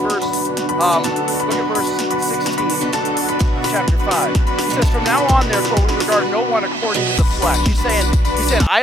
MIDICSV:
0, 0, Header, 1, 10, 480
1, 0, Start_track
1, 0, Key_signature, 2, "minor"
1, 0, Tempo, 472441
1, 1540, Time_signature, 4, 2, 24, 8
1, 8807, End_track
2, 0, Start_track
2, 0, Title_t, "Grand piano"
2, 0, Program_c, 0, 0
2, 219, Note_on_c, 0, 83, 83
2, 671, Note_off_c, 0, 83, 0
2, 700, Note_on_c, 0, 83, 99
2, 1031, Note_off_c, 0, 83, 0
2, 1058, Note_on_c, 0, 81, 100
2, 1390, Note_off_c, 0, 81, 0
2, 1419, Note_on_c, 0, 83, 91
2, 1511, Note_off_c, 0, 83, 0
2, 1538, Note_on_c, 0, 83, 100
2, 1671, Note_off_c, 0, 83, 0
2, 1779, Note_on_c, 0, 83, 107
2, 1991, Note_off_c, 0, 83, 0
2, 2139, Note_on_c, 0, 83, 87
2, 2591, Note_off_c, 0, 83, 0
2, 2619, Note_on_c, 0, 83, 103
2, 2951, Note_off_c, 0, 83, 0
2, 2978, Note_on_c, 0, 81, 102
2, 3310, Note_off_c, 0, 81, 0
2, 3338, Note_on_c, 0, 83, 89
2, 3430, Note_off_c, 0, 83, 0
2, 3459, Note_on_c, 0, 83, 96
2, 3592, Note_off_c, 0, 83, 0
2, 3699, Note_on_c, 0, 83, 101
2, 3911, Note_off_c, 0, 83, 0
2, 4059, Note_on_c, 0, 83, 87
2, 4511, Note_off_c, 0, 83, 0
2, 4538, Note_on_c, 0, 83, 101
2, 4870, Note_off_c, 0, 83, 0
2, 4898, Note_on_c, 0, 81, 102
2, 5230, Note_off_c, 0, 81, 0
2, 5259, Note_on_c, 0, 83, 95
2, 5351, Note_off_c, 0, 83, 0
2, 5379, Note_on_c, 0, 83, 99
2, 5512, Note_off_c, 0, 83, 0
2, 5620, Note_on_c, 0, 83, 102
2, 5831, Note_off_c, 0, 83, 0
2, 5979, Note_on_c, 0, 83, 83
2, 6340, Note_off_c, 0, 83, 0
2, 7299, Note_on_c, 0, 83, 98
2, 7432, Note_off_c, 0, 83, 0
2, 7540, Note_on_c, 0, 83, 105
2, 7751, Note_off_c, 0, 83, 0
2, 7899, Note_on_c, 0, 83, 88
2, 8351, Note_off_c, 0, 83, 0
2, 8378, Note_on_c, 0, 83, 108
2, 8710, Note_off_c, 0, 83, 0
2, 8739, Note_on_c, 0, 81, 104
2, 8807, Note_off_c, 0, 81, 0
2, 8807, End_track
3, 0, Start_track
3, 0, Title_t, "Analog synth pad"
3, 0, Program_c, 1, 89
3, 0, Note_on_c, 1, 62, 84
3, 0, Note_on_c, 1, 66, 78
3, 0, Note_on_c, 1, 71, 75
3, 0, Note_on_c, 1, 78, 90
3, 6299, Note_off_c, 1, 62, 0
3, 6299, Note_off_c, 1, 66, 0
3, 6299, Note_off_c, 1, 71, 0
3, 6300, Note_off_c, 1, 78, 0
3, 7298, Note_on_c, 1, 62, 81
3, 7299, Note_on_c, 1, 59, 85
3, 7299, Note_on_c, 1, 66, 79
3, 7300, Note_on_c, 1, 74, 94
3, 8807, Note_off_c, 1, 59, 0
3, 8807, Note_off_c, 1, 62, 0
3, 8807, Note_off_c, 1, 66, 0
3, 8807, Note_off_c, 1, 74, 0
3, 8807, End_track
4, 0, Start_track
4, 0, Title_t, "Supersaw synth"
4, 0, Program_c, 2, 81
4, 219, Note_on_c, 2, 62, 77
4, 219, Note_on_c, 2, 66, 70
4, 219, Note_on_c, 2, 71, 85
4, 671, Note_off_c, 2, 62, 0
4, 671, Note_off_c, 2, 66, 0
4, 671, Note_off_c, 2, 71, 0
4, 699, Note_on_c, 2, 62, 89
4, 699, Note_on_c, 2, 66, 80
4, 699, Note_on_c, 2, 71, 104
4, 1031, Note_off_c, 2, 62, 0
4, 1031, Note_off_c, 2, 66, 0
4, 1031, Note_off_c, 2, 71, 0
4, 1058, Note_on_c, 2, 62, 95
4, 1058, Note_on_c, 2, 66, 83
4, 1058, Note_on_c, 2, 69, 101
4, 1390, Note_off_c, 2, 62, 0
4, 1390, Note_off_c, 2, 66, 0
4, 1390, Note_off_c, 2, 69, 0
4, 1419, Note_on_c, 2, 62, 77
4, 1419, Note_on_c, 2, 66, 74
4, 1419, Note_on_c, 2, 71, 85
4, 1511, Note_off_c, 2, 62, 0
4, 1511, Note_off_c, 2, 66, 0
4, 1511, Note_off_c, 2, 71, 0
4, 1539, Note_on_c, 2, 62, 91
4, 1539, Note_on_c, 2, 71, 99
4, 1540, Note_on_c, 2, 66, 83
4, 1672, Note_off_c, 2, 62, 0
4, 1672, Note_off_c, 2, 66, 0
4, 1672, Note_off_c, 2, 71, 0
4, 1780, Note_on_c, 2, 62, 100
4, 1780, Note_on_c, 2, 66, 91
4, 1780, Note_on_c, 2, 71, 115
4, 1991, Note_off_c, 2, 62, 0
4, 1991, Note_off_c, 2, 66, 0
4, 1991, Note_off_c, 2, 71, 0
4, 2140, Note_on_c, 2, 66, 69
4, 2140, Note_on_c, 2, 71, 83
4, 2141, Note_on_c, 2, 62, 81
4, 2591, Note_off_c, 2, 71, 0
4, 2592, Note_off_c, 2, 62, 0
4, 2592, Note_off_c, 2, 66, 0
4, 2619, Note_on_c, 2, 62, 95
4, 2620, Note_on_c, 2, 66, 83
4, 2620, Note_on_c, 2, 71, 102
4, 2951, Note_off_c, 2, 62, 0
4, 2951, Note_off_c, 2, 66, 0
4, 2951, Note_off_c, 2, 71, 0
4, 2981, Note_on_c, 2, 62, 92
4, 2981, Note_on_c, 2, 66, 83
4, 2981, Note_on_c, 2, 69, 102
4, 3312, Note_off_c, 2, 62, 0
4, 3312, Note_off_c, 2, 66, 0
4, 3312, Note_off_c, 2, 69, 0
4, 3339, Note_on_c, 2, 62, 82
4, 3339, Note_on_c, 2, 66, 73
4, 3339, Note_on_c, 2, 71, 90
4, 3431, Note_off_c, 2, 62, 0
4, 3431, Note_off_c, 2, 66, 0
4, 3431, Note_off_c, 2, 71, 0
4, 3459, Note_on_c, 2, 62, 89
4, 3459, Note_on_c, 2, 66, 82
4, 3459, Note_on_c, 2, 71, 100
4, 3592, Note_off_c, 2, 62, 0
4, 3592, Note_off_c, 2, 66, 0
4, 3592, Note_off_c, 2, 71, 0
4, 3700, Note_on_c, 2, 62, 103
4, 3700, Note_on_c, 2, 66, 97
4, 3700, Note_on_c, 2, 71, 117
4, 3911, Note_off_c, 2, 62, 0
4, 3911, Note_off_c, 2, 66, 0
4, 3911, Note_off_c, 2, 71, 0
4, 4060, Note_on_c, 2, 62, 79
4, 4060, Note_on_c, 2, 66, 71
4, 4060, Note_on_c, 2, 71, 88
4, 4511, Note_off_c, 2, 62, 0
4, 4511, Note_off_c, 2, 66, 0
4, 4511, Note_off_c, 2, 71, 0
4, 4538, Note_on_c, 2, 62, 94
4, 4539, Note_on_c, 2, 66, 89
4, 4539, Note_on_c, 2, 71, 100
4, 4871, Note_off_c, 2, 62, 0
4, 4871, Note_off_c, 2, 66, 0
4, 4871, Note_off_c, 2, 71, 0
4, 4898, Note_on_c, 2, 66, 87
4, 4899, Note_on_c, 2, 62, 93
4, 4899, Note_on_c, 2, 69, 103
4, 5231, Note_off_c, 2, 62, 0
4, 5231, Note_off_c, 2, 66, 0
4, 5231, Note_off_c, 2, 69, 0
4, 5259, Note_on_c, 2, 62, 80
4, 5259, Note_on_c, 2, 66, 72
4, 5259, Note_on_c, 2, 71, 90
4, 5351, Note_off_c, 2, 62, 0
4, 5351, Note_off_c, 2, 66, 0
4, 5351, Note_off_c, 2, 71, 0
4, 5381, Note_on_c, 2, 66, 83
4, 5381, Note_on_c, 2, 71, 101
4, 5513, Note_off_c, 2, 66, 0
4, 5513, Note_off_c, 2, 71, 0
4, 5620, Note_on_c, 2, 62, 101
4, 5621, Note_on_c, 2, 66, 92
4, 5621, Note_on_c, 2, 71, 113
4, 5831, Note_off_c, 2, 62, 0
4, 5832, Note_off_c, 2, 66, 0
4, 5832, Note_off_c, 2, 71, 0
4, 5981, Note_on_c, 2, 62, 83
4, 5981, Note_on_c, 2, 66, 72
4, 5981, Note_on_c, 2, 71, 90
4, 6340, Note_off_c, 2, 66, 0
4, 6341, Note_off_c, 2, 62, 0
4, 6341, Note_off_c, 2, 71, 0
4, 7300, Note_on_c, 2, 62, 89
4, 7300, Note_on_c, 2, 66, 83
4, 7301, Note_on_c, 2, 71, 101
4, 7432, Note_off_c, 2, 62, 0
4, 7432, Note_off_c, 2, 66, 0
4, 7432, Note_off_c, 2, 71, 0
4, 7540, Note_on_c, 2, 62, 106
4, 7541, Note_on_c, 2, 66, 94
4, 7541, Note_on_c, 2, 71, 114
4, 7751, Note_off_c, 2, 62, 0
4, 7752, Note_off_c, 2, 66, 0
4, 7752, Note_off_c, 2, 71, 0
4, 7901, Note_on_c, 2, 62, 79
4, 7901, Note_on_c, 2, 66, 76
4, 7901, Note_on_c, 2, 71, 86
4, 8352, Note_off_c, 2, 62, 0
4, 8352, Note_off_c, 2, 66, 0
4, 8352, Note_off_c, 2, 71, 0
4, 8381, Note_on_c, 2, 66, 82
4, 8382, Note_on_c, 2, 62, 94
4, 8382, Note_on_c, 2, 71, 102
4, 8712, Note_off_c, 2, 62, 0
4, 8712, Note_off_c, 2, 66, 0
4, 8712, Note_off_c, 2, 71, 0
4, 8742, Note_on_c, 2, 62, 97
4, 8742, Note_on_c, 2, 69, 106
4, 8807, Note_off_c, 2, 62, 0
4, 8807, Note_off_c, 2, 69, 0
4, 8807, End_track
5, 0, Start_track
5, 0, Title_t, "Steel-string acoustic guitar"
5, 0, Program_c, 3, 25
5, 0, Note_on_c, 3, 47, 88
5, 0, Note_on_c, 3, 54, 75
5, 0, Note_on_c, 3, 59, 80
5, 0, Note_on_c, 3, 62, 78
5, 0, Note_on_c, 3, 66, 95
5, 905, Note_off_c, 3, 47, 0
5, 908, Note_off_c, 3, 54, 0
5, 911, Note_off_c, 3, 59, 0
5, 914, Note_off_c, 3, 62, 0
5, 917, Note_off_c, 3, 66, 0
5, 931, Note_on_c, 3, 47, 76
5, 939, Note_on_c, 3, 59, 73
5, 941, Note_on_c, 3, 54, 58
5, 945, Note_on_c, 3, 62, 62
5, 945, Note_on_c, 3, 69, 82
5, 1028, Note_off_c, 3, 47, 0
5, 1029, Note_off_c, 3, 54, 0
5, 1031, Note_off_c, 3, 59, 0
5, 1032, Note_off_c, 3, 62, 0
5, 1034, Note_off_c, 3, 69, 0
5, 1051, Note_on_c, 3, 47, 84
5, 1058, Note_on_c, 3, 59, 76
5, 1060, Note_on_c, 3, 54, 67
5, 1066, Note_on_c, 3, 69, 92
5, 1067, Note_on_c, 3, 62, 67
5, 1508, Note_off_c, 3, 47, 0
5, 1510, Note_off_c, 3, 54, 0
5, 1511, Note_off_c, 3, 59, 0
5, 1513, Note_off_c, 3, 62, 0
5, 1514, Note_off_c, 3, 69, 0
5, 1528, Note_on_c, 3, 47, 84
5, 1535, Note_on_c, 3, 54, 80
5, 1541, Note_on_c, 3, 59, 78
5, 1547, Note_on_c, 3, 62, 82
5, 1553, Note_on_c, 3, 66, 93
5, 2825, Note_off_c, 3, 47, 0
5, 2829, Note_off_c, 3, 54, 0
5, 2832, Note_off_c, 3, 59, 0
5, 2835, Note_off_c, 3, 62, 0
5, 2838, Note_off_c, 3, 66, 0
5, 2850, Note_on_c, 3, 47, 77
5, 2857, Note_on_c, 3, 59, 68
5, 2860, Note_on_c, 3, 54, 62
5, 2864, Note_on_c, 3, 62, 66
5, 2866, Note_on_c, 3, 69, 88
5, 2948, Note_off_c, 3, 47, 0
5, 2949, Note_off_c, 3, 54, 0
5, 2951, Note_off_c, 3, 59, 0
5, 2952, Note_off_c, 3, 62, 0
5, 2954, Note_off_c, 3, 69, 0
5, 2971, Note_on_c, 3, 47, 87
5, 2977, Note_on_c, 3, 59, 69
5, 2979, Note_on_c, 3, 54, 68
5, 2986, Note_on_c, 3, 62, 71
5, 2986, Note_on_c, 3, 69, 90
5, 3428, Note_off_c, 3, 47, 0
5, 3429, Note_off_c, 3, 54, 0
5, 3431, Note_off_c, 3, 59, 0
5, 3433, Note_off_c, 3, 62, 0
5, 3434, Note_off_c, 3, 69, 0
5, 3446, Note_on_c, 3, 47, 87
5, 3452, Note_on_c, 3, 54, 82
5, 3458, Note_on_c, 3, 59, 84
5, 3464, Note_on_c, 3, 62, 84
5, 3470, Note_on_c, 3, 66, 100
5, 4745, Note_off_c, 3, 47, 0
5, 4747, Note_off_c, 3, 54, 0
5, 4750, Note_off_c, 3, 59, 0
5, 4753, Note_off_c, 3, 62, 0
5, 4757, Note_off_c, 3, 66, 0
5, 4772, Note_on_c, 3, 47, 83
5, 4777, Note_on_c, 3, 59, 76
5, 4782, Note_on_c, 3, 54, 61
5, 4785, Note_on_c, 3, 69, 86
5, 4786, Note_on_c, 3, 62, 61
5, 4868, Note_off_c, 3, 47, 0
5, 4869, Note_off_c, 3, 54, 0
5, 4871, Note_off_c, 3, 59, 0
5, 4872, Note_off_c, 3, 62, 0
5, 4874, Note_off_c, 3, 69, 0
5, 4892, Note_on_c, 3, 47, 87
5, 4897, Note_on_c, 3, 59, 80
5, 4900, Note_on_c, 3, 54, 68
5, 4905, Note_on_c, 3, 69, 98
5, 4906, Note_on_c, 3, 62, 69
5, 5348, Note_off_c, 3, 47, 0
5, 5350, Note_off_c, 3, 54, 0
5, 5351, Note_off_c, 3, 59, 0
5, 5353, Note_off_c, 3, 62, 0
5, 5354, Note_off_c, 3, 69, 0
5, 5368, Note_on_c, 3, 47, 90
5, 5375, Note_on_c, 3, 54, 82
5, 5381, Note_on_c, 3, 59, 83
5, 5387, Note_on_c, 3, 62, 82
5, 5393, Note_on_c, 3, 66, 98
5, 6666, Note_off_c, 3, 47, 0
5, 6669, Note_off_c, 3, 54, 0
5, 6672, Note_off_c, 3, 59, 0
5, 6675, Note_off_c, 3, 62, 0
5, 6678, Note_off_c, 3, 66, 0
5, 7054, Note_on_c, 3, 47, 107
5, 7061, Note_on_c, 3, 54, 76
5, 7061, Note_on_c, 3, 59, 89
5, 7067, Note_on_c, 3, 62, 75
5, 7067, Note_on_c, 3, 66, 110
5, 7269, Note_off_c, 3, 47, 0
5, 7271, Note_off_c, 3, 54, 0
5, 7272, Note_off_c, 3, 59, 0
5, 7274, Note_off_c, 3, 62, 0
5, 7275, Note_off_c, 3, 66, 0
5, 8807, End_track
6, 0, Start_track
6, 0, Title_t, "Sub bass"
6, 0, Program_c, 4, 38
6, 0, Note_on_c, 4, 35, 101
6, 195, Note_off_c, 4, 35, 0
6, 219, Note_on_c, 4, 35, 96
6, 676, Note_off_c, 4, 35, 0
6, 701, Note_on_c, 4, 35, 94
6, 1037, Note_off_c, 4, 35, 0
6, 1061, Note_on_c, 4, 35, 91
6, 1396, Note_off_c, 4, 35, 0
6, 1421, Note_on_c, 4, 35, 100
6, 1517, Note_off_c, 4, 35, 0
6, 1541, Note_on_c, 4, 35, 94
6, 1756, Note_off_c, 4, 35, 0
6, 1780, Note_on_c, 4, 35, 97
6, 2116, Note_off_c, 4, 35, 0
6, 2139, Note_on_c, 4, 35, 95
6, 2596, Note_off_c, 4, 35, 0
6, 2620, Note_on_c, 4, 35, 95
6, 2956, Note_off_c, 4, 35, 0
6, 2979, Note_on_c, 4, 35, 99
6, 3316, Note_off_c, 4, 35, 0
6, 3340, Note_on_c, 4, 35, 106
6, 3436, Note_off_c, 4, 35, 0
6, 3700, Note_on_c, 4, 35, 96
6, 4036, Note_off_c, 4, 35, 0
6, 4061, Note_on_c, 4, 35, 95
6, 4517, Note_off_c, 4, 35, 0
6, 5260, Note_on_c, 4, 35, 103
6, 5356, Note_off_c, 4, 35, 0
6, 7301, Note_on_c, 4, 35, 97
6, 7516, Note_off_c, 4, 35, 0
6, 7540, Note_on_c, 4, 35, 98
6, 7876, Note_off_c, 4, 35, 0
6, 7901, Note_on_c, 4, 35, 97
6, 8356, Note_off_c, 4, 35, 0
6, 8380, Note_on_c, 4, 35, 92
6, 8716, Note_off_c, 4, 35, 0
6, 8741, Note_on_c, 4, 35, 93
6, 8807, Note_off_c, 4, 35, 0
6, 8807, End_track
7, 0, Start_track
7, 0, Title_t, "Impact"
7, 0, Program_c, 5, 103
7, 7300, Note_on_c, 5, 60, 78
7, 8807, Note_off_c, 5, 60, 0
7, 8807, End_track
8, 0, Start_track
8, 0, Title_t, "Reverse cymbal"
8, 0, Program_c, 6, 119
8, 6340, Note_on_c, 6, 60, 82
8, 7300, Note_off_c, 6, 60, 0
8, 8807, End_track
9, 0, Start_track
9, 0, Title_t, "Riser"
9, 0, Program_c, 7, 103
9, 0, Note_on_c, 7, 60, 81
9, 6340, Note_off_c, 7, 60, 0
9, 8807, End_track
10, 0, Start_track
10, 0, Title_t, "Drums"
10, 99, Note_on_c, 9, 38, 51
10, 99, Note_on_c, 9, 42, 84
10, 201, Note_off_c, 9, 38, 0
10, 201, Note_off_c, 9, 42, 0
10, 220, Note_on_c, 9, 42, 38
10, 321, Note_off_c, 9, 42, 0
10, 339, Note_on_c, 9, 46, 101
10, 441, Note_off_c, 9, 46, 0
10, 460, Note_on_c, 9, 42, 52
10, 562, Note_off_c, 9, 42, 0
10, 579, Note_on_c, 9, 38, 53
10, 579, Note_on_c, 9, 42, 85
10, 681, Note_off_c, 9, 38, 0
10, 681, Note_off_c, 9, 42, 0
10, 700, Note_on_c, 9, 42, 38
10, 802, Note_off_c, 9, 42, 0
10, 820, Note_on_c, 9, 46, 106
10, 921, Note_off_c, 9, 46, 0
10, 940, Note_on_c, 9, 42, 52
10, 1042, Note_off_c, 9, 42, 0
10, 1060, Note_on_c, 9, 38, 52
10, 1060, Note_on_c, 9, 42, 78
10, 1162, Note_off_c, 9, 38, 0
10, 1162, Note_off_c, 9, 42, 0
10, 1181, Note_on_c, 9, 42, 39
10, 1282, Note_off_c, 9, 42, 0
10, 1300, Note_on_c, 9, 46, 100
10, 1402, Note_off_c, 9, 46, 0
10, 1421, Note_on_c, 9, 42, 50
10, 1522, Note_off_c, 9, 42, 0
10, 1541, Note_on_c, 9, 38, 60
10, 1541, Note_on_c, 9, 42, 83
10, 1642, Note_off_c, 9, 38, 0
10, 1642, Note_off_c, 9, 42, 0
10, 1781, Note_on_c, 9, 46, 108
10, 1882, Note_off_c, 9, 46, 0
10, 1900, Note_on_c, 9, 42, 56
10, 2002, Note_off_c, 9, 42, 0
10, 2019, Note_on_c, 9, 38, 63
10, 2019, Note_on_c, 9, 42, 81
10, 2121, Note_off_c, 9, 38, 0
10, 2121, Note_off_c, 9, 42, 0
10, 2140, Note_on_c, 9, 42, 39
10, 2241, Note_off_c, 9, 42, 0
10, 2260, Note_on_c, 9, 46, 110
10, 2361, Note_off_c, 9, 46, 0
10, 2380, Note_on_c, 9, 42, 51
10, 2481, Note_off_c, 9, 42, 0
10, 2500, Note_on_c, 9, 38, 69
10, 2500, Note_on_c, 9, 42, 81
10, 2601, Note_off_c, 9, 38, 0
10, 2601, Note_off_c, 9, 42, 0
10, 2620, Note_on_c, 9, 42, 38
10, 2721, Note_off_c, 9, 42, 0
10, 2740, Note_on_c, 9, 46, 111
10, 2841, Note_off_c, 9, 46, 0
10, 2860, Note_on_c, 9, 42, 52
10, 2961, Note_off_c, 9, 42, 0
10, 2980, Note_on_c, 9, 38, 67
10, 2980, Note_on_c, 9, 42, 77
10, 3082, Note_off_c, 9, 38, 0
10, 3082, Note_off_c, 9, 42, 0
10, 3100, Note_on_c, 9, 42, 40
10, 3202, Note_off_c, 9, 42, 0
10, 3219, Note_on_c, 9, 46, 107
10, 3321, Note_off_c, 9, 46, 0
10, 3340, Note_on_c, 9, 42, 50
10, 3442, Note_off_c, 9, 42, 0
10, 3459, Note_on_c, 9, 38, 74
10, 3459, Note_on_c, 9, 42, 79
10, 3460, Note_on_c, 9, 36, 127
10, 3561, Note_off_c, 9, 38, 0
10, 3561, Note_off_c, 9, 42, 0
10, 3562, Note_off_c, 9, 36, 0
10, 3700, Note_on_c, 9, 38, 77
10, 3700, Note_on_c, 9, 46, 117
10, 3801, Note_off_c, 9, 38, 0
10, 3801, Note_off_c, 9, 46, 0
10, 3820, Note_on_c, 9, 42, 50
10, 3922, Note_off_c, 9, 42, 0
10, 3939, Note_on_c, 9, 38, 82
10, 3939, Note_on_c, 9, 42, 81
10, 3940, Note_on_c, 9, 36, 119
10, 4041, Note_off_c, 9, 38, 0
10, 4041, Note_off_c, 9, 42, 0
10, 4042, Note_off_c, 9, 36, 0
10, 4059, Note_on_c, 9, 42, 36
10, 4161, Note_off_c, 9, 42, 0
10, 4178, Note_on_c, 9, 38, 78
10, 4178, Note_on_c, 9, 46, 115
10, 4279, Note_off_c, 9, 38, 0
10, 4279, Note_off_c, 9, 46, 0
10, 4298, Note_on_c, 9, 42, 51
10, 4400, Note_off_c, 9, 42, 0
10, 4419, Note_on_c, 9, 38, 85
10, 4419, Note_on_c, 9, 42, 77
10, 4420, Note_on_c, 9, 36, 118
10, 4520, Note_off_c, 9, 38, 0
10, 4520, Note_off_c, 9, 42, 0
10, 4522, Note_off_c, 9, 36, 0
10, 4539, Note_on_c, 9, 42, 36
10, 4641, Note_off_c, 9, 42, 0
10, 4659, Note_on_c, 9, 38, 88
10, 4659, Note_on_c, 9, 46, 112
10, 4761, Note_off_c, 9, 38, 0
10, 4761, Note_off_c, 9, 46, 0
10, 4779, Note_on_c, 9, 42, 49
10, 4880, Note_off_c, 9, 42, 0
10, 4899, Note_on_c, 9, 38, 83
10, 4899, Note_on_c, 9, 42, 74
10, 4900, Note_on_c, 9, 36, 127
10, 5001, Note_off_c, 9, 38, 0
10, 5001, Note_off_c, 9, 42, 0
10, 5002, Note_off_c, 9, 36, 0
10, 5019, Note_on_c, 9, 42, 38
10, 5121, Note_off_c, 9, 42, 0
10, 5139, Note_on_c, 9, 38, 89
10, 5139, Note_on_c, 9, 46, 105
10, 5241, Note_off_c, 9, 38, 0
10, 5241, Note_off_c, 9, 46, 0
10, 5259, Note_on_c, 9, 42, 49
10, 5361, Note_off_c, 9, 42, 0
10, 5380, Note_on_c, 9, 36, 127
10, 5380, Note_on_c, 9, 38, 93
10, 5380, Note_on_c, 9, 42, 78
10, 5481, Note_off_c, 9, 38, 0
10, 5481, Note_off_c, 9, 42, 0
10, 5482, Note_off_c, 9, 36, 0
10, 5500, Note_on_c, 9, 38, 78
10, 5601, Note_off_c, 9, 38, 0
10, 5619, Note_on_c, 9, 38, 101
10, 5619, Note_on_c, 9, 46, 110
10, 5720, Note_off_c, 9, 38, 0
10, 5720, Note_off_c, 9, 46, 0
10, 5739, Note_on_c, 9, 38, 85
10, 5739, Note_on_c, 9, 42, 51
10, 5841, Note_off_c, 9, 38, 0
10, 5841, Note_off_c, 9, 42, 0
10, 5860, Note_on_c, 9, 36, 118
10, 5860, Note_on_c, 9, 38, 99
10, 5860, Note_on_c, 9, 42, 77
10, 5962, Note_off_c, 9, 36, 0
10, 5962, Note_off_c, 9, 38, 0
10, 5962, Note_off_c, 9, 42, 0
10, 5980, Note_on_c, 9, 38, 85
10, 5980, Note_on_c, 9, 42, 36
10, 6081, Note_off_c, 9, 38, 0
10, 6081, Note_off_c, 9, 42, 0
10, 6100, Note_on_c, 9, 38, 100
10, 6100, Note_on_c, 9, 46, 109
10, 6201, Note_off_c, 9, 38, 0
10, 6201, Note_off_c, 9, 46, 0
10, 6220, Note_on_c, 9, 38, 85
10, 6220, Note_on_c, 9, 42, 51
10, 6321, Note_off_c, 9, 38, 0
10, 6321, Note_off_c, 9, 42, 0
10, 6821, Note_on_c, 9, 48, 59
10, 6922, Note_off_c, 9, 48, 0
10, 6941, Note_on_c, 9, 48, 67
10, 7043, Note_off_c, 9, 48, 0
10, 7062, Note_on_c, 9, 47, 86
10, 7163, Note_off_c, 9, 47, 0
10, 7180, Note_on_c, 9, 45, 79
10, 7282, Note_off_c, 9, 45, 0
10, 7301, Note_on_c, 9, 36, 122
10, 7301, Note_on_c, 9, 42, 87
10, 7301, Note_on_c, 9, 49, 111
10, 7302, Note_on_c, 9, 54, 59
10, 7403, Note_off_c, 9, 36, 0
10, 7403, Note_off_c, 9, 42, 0
10, 7403, Note_off_c, 9, 49, 0
10, 7403, Note_off_c, 9, 54, 0
10, 7422, Note_on_c, 9, 54, 33
10, 7523, Note_off_c, 9, 54, 0
10, 7541, Note_on_c, 9, 46, 110
10, 7642, Note_off_c, 9, 46, 0
10, 7662, Note_on_c, 9, 42, 58
10, 7662, Note_on_c, 9, 54, 71
10, 7763, Note_off_c, 9, 42, 0
10, 7764, Note_off_c, 9, 54, 0
10, 7780, Note_on_c, 9, 38, 127
10, 7781, Note_on_c, 9, 36, 116
10, 7781, Note_on_c, 9, 42, 86
10, 7782, Note_on_c, 9, 54, 59
10, 7881, Note_off_c, 9, 38, 0
10, 7883, Note_off_c, 9, 36, 0
10, 7883, Note_off_c, 9, 42, 0
10, 7883, Note_off_c, 9, 54, 0
10, 7902, Note_on_c, 9, 42, 39
10, 7902, Note_on_c, 9, 54, 35
10, 8003, Note_off_c, 9, 42, 0
10, 8004, Note_off_c, 9, 54, 0
10, 8021, Note_on_c, 9, 46, 109
10, 8123, Note_off_c, 9, 46, 0
10, 8140, Note_on_c, 9, 42, 54
10, 8141, Note_on_c, 9, 54, 66
10, 8242, Note_off_c, 9, 42, 0
10, 8243, Note_off_c, 9, 54, 0
10, 8261, Note_on_c, 9, 36, 119
10, 8261, Note_on_c, 9, 42, 85
10, 8261, Note_on_c, 9, 54, 58
10, 8362, Note_off_c, 9, 36, 0
10, 8362, Note_off_c, 9, 42, 0
10, 8363, Note_off_c, 9, 54, 0
10, 8380, Note_on_c, 9, 42, 41
10, 8381, Note_on_c, 9, 54, 34
10, 8482, Note_off_c, 9, 42, 0
10, 8482, Note_off_c, 9, 54, 0
10, 8500, Note_on_c, 9, 46, 104
10, 8602, Note_off_c, 9, 46, 0
10, 8620, Note_on_c, 9, 42, 55
10, 8621, Note_on_c, 9, 54, 65
10, 8722, Note_off_c, 9, 42, 0
10, 8722, Note_off_c, 9, 54, 0
10, 8739, Note_on_c, 9, 38, 125
10, 8740, Note_on_c, 9, 42, 84
10, 8741, Note_on_c, 9, 36, 121
10, 8807, Note_off_c, 9, 36, 0
10, 8807, Note_off_c, 9, 38, 0
10, 8807, Note_off_c, 9, 42, 0
10, 8807, End_track
0, 0, End_of_file